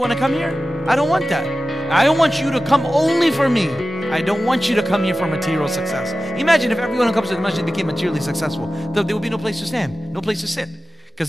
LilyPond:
<<
  \new Staff \with { instrumentName = "Kalimba" } { \time 4/4 \key cis \minor \tempo 4 = 128 cis''8 b'8 a'8. b'16 cis''8 cis''8 dis''8 r8 | cis''8 e''8 dis''8. cis''16 b'8 a'8 gis'8 r8 | fis'8 b'8 a'8. b'16 cis''8 cis''8 dis''8 r8 | cis''8 e''8 dis''8. cis''16 b'8 a'8 a'8 r8 |
gis'2. r4 | r1 | }
  \new Staff \with { instrumentName = "Clean electric guitar" } { \clef bass \time 4/4 \key cis \minor cis8 e2 cis'8 cis8 dis'8 | cis8 e2 cis'8 cis8 dis'8 | fis8 a2 e'8 fis8 fis'8 | fis8 a2 e'8 fis8 fis'8 |
<e gis cis' dis'>1~ | <e gis cis' dis'>1 | }
  \new Staff \with { instrumentName = "Woodwind section" } { \clef bass \time 4/4 \key cis \minor << { <cis, e dis'>1~ | <cis, e dis'>1 | <fis, a e'>1~ | <fis, a e'>1 |
<cis e gis dis'>1~ | <cis e gis dis'>1 | } \\ { cis1~ | cis1~ | cis1~ | cis1 |
r1 | r1 | } >> }
>>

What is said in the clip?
want to come here? I don't want that. I don't want you to come only for me. I don't want you to come here for material success. Imagine if everyone who comes to the masjid became materially successful. There would be no place to stand, no place to sit because